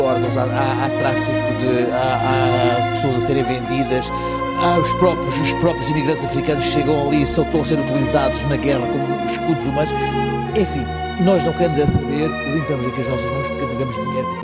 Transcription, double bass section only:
0, 0, Header, 1, 2, 480
1, 0, Start_track
1, 0, Key_signature, -5, "minor"
1, 0, Tempo, 860832
1, 20, Time_signature, 4, 2, 24, 8
1, 500, Tempo, 910470
1, 1940, Tempo, 868307
1, 4340, Tempo, 839161
1, 5780, Tempo, 859599
1, 7976, End_track
2, 0, Start_track
2, 0, Title_t, "Double bass section"
2, 0, Program_c, 0, 48
2, 24, Note_on_c, 0, 33, 94
2, 445, Note_off_c, 0, 33, 0
2, 504, Note_on_c, 0, 33, 85
2, 923, Note_off_c, 0, 33, 0
2, 983, Note_on_c, 0, 33, 91
2, 1405, Note_off_c, 0, 33, 0
2, 1460, Note_on_c, 0, 33, 78
2, 1884, Note_off_c, 0, 33, 0
2, 1944, Note_on_c, 0, 34, 88
2, 2365, Note_off_c, 0, 34, 0
2, 2421, Note_on_c, 0, 34, 90
2, 2838, Note_off_c, 0, 34, 0
2, 2895, Note_on_c, 0, 34, 82
2, 3317, Note_off_c, 0, 34, 0
2, 3377, Note_on_c, 0, 34, 75
2, 3796, Note_off_c, 0, 34, 0
2, 3855, Note_on_c, 0, 37, 84
2, 4285, Note_off_c, 0, 37, 0
2, 4343, Note_on_c, 0, 37, 89
2, 4768, Note_off_c, 0, 37, 0
2, 4830, Note_on_c, 0, 37, 85
2, 5240, Note_off_c, 0, 37, 0
2, 5296, Note_on_c, 0, 37, 78
2, 5723, Note_off_c, 0, 37, 0
2, 5781, Note_on_c, 0, 39, 85
2, 6205, Note_off_c, 0, 39, 0
2, 6261, Note_on_c, 0, 39, 77
2, 6684, Note_off_c, 0, 39, 0
2, 6738, Note_on_c, 0, 39, 76
2, 7152, Note_off_c, 0, 39, 0
2, 7210, Note_on_c, 0, 39, 75
2, 7638, Note_off_c, 0, 39, 0
2, 7695, Note_on_c, 0, 41, 76
2, 7976, Note_off_c, 0, 41, 0
2, 7976, End_track
0, 0, End_of_file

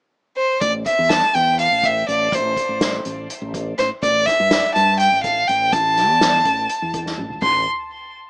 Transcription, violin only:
0, 0, Header, 1, 2, 480
1, 0, Start_track
1, 0, Key_signature, 0, "minor"
1, 0, Tempo, 486224
1, 613, Time_signature, 7, 3, 24, 8
1, 8186, End_track
2, 0, Start_track
2, 0, Title_t, "Violin"
2, 0, Program_c, 0, 40
2, 364, Note_on_c, 0, 72, 68
2, 592, Note_off_c, 0, 72, 0
2, 602, Note_on_c, 0, 74, 79
2, 712, Note_off_c, 0, 74, 0
2, 850, Note_on_c, 0, 76, 78
2, 1084, Note_on_c, 0, 81, 95
2, 1099, Note_off_c, 0, 76, 0
2, 1335, Note_on_c, 0, 79, 84
2, 1350, Note_off_c, 0, 81, 0
2, 1572, Note_off_c, 0, 79, 0
2, 1578, Note_on_c, 0, 77, 85
2, 1830, Note_on_c, 0, 76, 74
2, 1845, Note_off_c, 0, 77, 0
2, 2060, Note_off_c, 0, 76, 0
2, 2066, Note_on_c, 0, 74, 72
2, 2316, Note_on_c, 0, 72, 69
2, 2330, Note_off_c, 0, 74, 0
2, 2847, Note_off_c, 0, 72, 0
2, 3732, Note_on_c, 0, 72, 75
2, 3841, Note_off_c, 0, 72, 0
2, 3979, Note_on_c, 0, 74, 86
2, 4203, Note_on_c, 0, 76, 89
2, 4217, Note_off_c, 0, 74, 0
2, 4680, Note_off_c, 0, 76, 0
2, 4686, Note_on_c, 0, 81, 85
2, 4914, Note_off_c, 0, 81, 0
2, 4930, Note_on_c, 0, 79, 81
2, 5156, Note_off_c, 0, 79, 0
2, 5168, Note_on_c, 0, 77, 86
2, 5406, Note_on_c, 0, 79, 78
2, 5421, Note_off_c, 0, 77, 0
2, 5647, Note_on_c, 0, 81, 91
2, 5662, Note_off_c, 0, 79, 0
2, 6849, Note_off_c, 0, 81, 0
2, 7331, Note_on_c, 0, 84, 79
2, 7554, Note_off_c, 0, 84, 0
2, 8186, End_track
0, 0, End_of_file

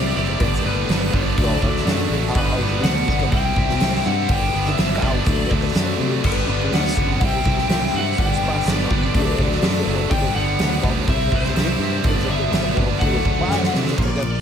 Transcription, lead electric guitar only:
0, 0, Header, 1, 2, 480
1, 0, Start_track
1, 0, Key_signature, 1, "major"
1, 0, Tempo, 485437
1, 398, Time_signature, 4, 2, 24, 8
1, 14238, End_track
2, 0, Start_track
2, 0, Title_t, "Lead electric guitar"
2, 0, Program_c, 0, 29
2, 0, Note_on_c, 0, 74, 111
2, 153, Note_off_c, 0, 74, 0
2, 165, Note_on_c, 0, 74, 103
2, 649, Note_on_c, 0, 71, 99
2, 658, Note_off_c, 0, 74, 0
2, 1142, Note_off_c, 0, 71, 0
2, 1145, Note_on_c, 0, 74, 96
2, 2058, Note_off_c, 0, 74, 0
2, 2349, Note_on_c, 0, 71, 100
2, 2787, Note_off_c, 0, 71, 0
2, 2799, Note_on_c, 0, 78, 94
2, 3251, Note_off_c, 0, 78, 0
2, 3273, Note_on_c, 0, 79, 120
2, 4009, Note_off_c, 0, 79, 0
2, 4013, Note_on_c, 0, 78, 98
2, 4260, Note_off_c, 0, 78, 0
2, 4264, Note_on_c, 0, 79, 107
2, 4593, Note_off_c, 0, 79, 0
2, 4616, Note_on_c, 0, 76, 99
2, 4973, Note_off_c, 0, 76, 0
2, 4977, Note_on_c, 0, 74, 96
2, 5421, Note_off_c, 0, 74, 0
2, 6179, Note_on_c, 0, 71, 100
2, 6666, Note_on_c, 0, 78, 96
2, 6668, Note_off_c, 0, 71, 0
2, 7104, Note_off_c, 0, 78, 0
2, 7168, Note_on_c, 0, 79, 125
2, 7871, Note_off_c, 0, 79, 0
2, 7875, Note_on_c, 0, 78, 107
2, 8085, Note_off_c, 0, 78, 0
2, 8103, Note_on_c, 0, 79, 114
2, 8541, Note_off_c, 0, 79, 0
2, 8584, Note_on_c, 0, 74, 87
2, 9732, Note_off_c, 0, 74, 0
2, 9992, Note_on_c, 0, 79, 122
2, 10222, Note_off_c, 0, 79, 0
2, 10226, Note_on_c, 0, 78, 110
2, 10678, Note_off_c, 0, 78, 0
2, 10970, Note_on_c, 0, 76, 123
2, 11187, Note_off_c, 0, 76, 0
2, 11224, Note_on_c, 0, 72, 107
2, 11943, Note_on_c, 0, 74, 103
2, 11950, Note_off_c, 0, 72, 0
2, 12169, Note_off_c, 0, 74, 0
2, 12173, Note_on_c, 0, 76, 92
2, 12610, Note_off_c, 0, 76, 0
2, 12852, Note_on_c, 0, 78, 112
2, 13543, Note_off_c, 0, 78, 0
2, 13831, Note_on_c, 0, 74, 96
2, 14238, Note_off_c, 0, 74, 0
2, 14238, End_track
0, 0, End_of_file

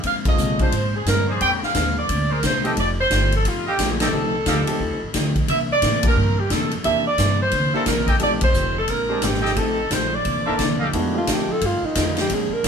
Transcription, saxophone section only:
0, 0, Header, 1, 2, 480
1, 0, Start_track
1, 0, Tempo, 340522
1, 49, Time_signature, 4, 2, 24, 8
1, 17860, End_track
2, 0, Start_track
2, 0, Title_t, "Saxophone section"
2, 0, Program_c, 0, 65
2, 99, Note_on_c, 0, 77, 78
2, 223, Note_off_c, 0, 77, 0
2, 408, Note_on_c, 0, 75, 88
2, 828, Note_off_c, 0, 75, 0
2, 880, Note_on_c, 0, 72, 81
2, 1336, Note_off_c, 0, 72, 0
2, 1356, Note_on_c, 0, 68, 74
2, 1501, Note_off_c, 0, 68, 0
2, 1531, Note_on_c, 0, 70, 84
2, 1792, Note_off_c, 0, 70, 0
2, 2001, Note_on_c, 0, 79, 92
2, 2129, Note_off_c, 0, 79, 0
2, 2326, Note_on_c, 0, 77, 86
2, 2747, Note_off_c, 0, 77, 0
2, 2804, Note_on_c, 0, 74, 89
2, 3258, Note_off_c, 0, 74, 0
2, 3273, Note_on_c, 0, 70, 80
2, 3431, Note_off_c, 0, 70, 0
2, 3462, Note_on_c, 0, 72, 80
2, 3718, Note_off_c, 0, 72, 0
2, 3948, Note_on_c, 0, 74, 86
2, 4071, Note_off_c, 0, 74, 0
2, 4241, Note_on_c, 0, 72, 87
2, 4664, Note_off_c, 0, 72, 0
2, 4729, Note_on_c, 0, 69, 82
2, 4879, Note_off_c, 0, 69, 0
2, 4905, Note_on_c, 0, 65, 75
2, 5179, Note_off_c, 0, 65, 0
2, 5195, Note_on_c, 0, 67, 82
2, 5506, Note_off_c, 0, 67, 0
2, 5528, Note_on_c, 0, 68, 58
2, 5642, Note_off_c, 0, 68, 0
2, 5653, Note_on_c, 0, 69, 77
2, 7262, Note_off_c, 0, 69, 0
2, 7754, Note_on_c, 0, 76, 85
2, 7884, Note_off_c, 0, 76, 0
2, 8073, Note_on_c, 0, 74, 90
2, 8501, Note_off_c, 0, 74, 0
2, 8558, Note_on_c, 0, 70, 82
2, 8984, Note_off_c, 0, 70, 0
2, 9022, Note_on_c, 0, 67, 73
2, 9187, Note_off_c, 0, 67, 0
2, 9187, Note_on_c, 0, 69, 77
2, 9481, Note_off_c, 0, 69, 0
2, 9656, Note_on_c, 0, 76, 86
2, 9935, Note_off_c, 0, 76, 0
2, 9973, Note_on_c, 0, 74, 92
2, 10411, Note_off_c, 0, 74, 0
2, 10464, Note_on_c, 0, 72, 84
2, 10929, Note_off_c, 0, 72, 0
2, 10933, Note_on_c, 0, 69, 75
2, 11091, Note_off_c, 0, 69, 0
2, 11097, Note_on_c, 0, 70, 80
2, 11396, Note_off_c, 0, 70, 0
2, 11607, Note_on_c, 0, 74, 88
2, 11735, Note_off_c, 0, 74, 0
2, 11899, Note_on_c, 0, 72, 83
2, 12335, Note_off_c, 0, 72, 0
2, 12383, Note_on_c, 0, 69, 76
2, 12537, Note_off_c, 0, 69, 0
2, 12546, Note_on_c, 0, 70, 79
2, 13021, Note_off_c, 0, 70, 0
2, 13028, Note_on_c, 0, 67, 71
2, 13502, Note_off_c, 0, 67, 0
2, 13512, Note_on_c, 0, 69, 75
2, 13984, Note_off_c, 0, 69, 0
2, 13998, Note_on_c, 0, 72, 78
2, 14288, Note_off_c, 0, 72, 0
2, 14306, Note_on_c, 0, 74, 76
2, 15251, Note_off_c, 0, 74, 0
2, 17860, End_track
0, 0, End_of_file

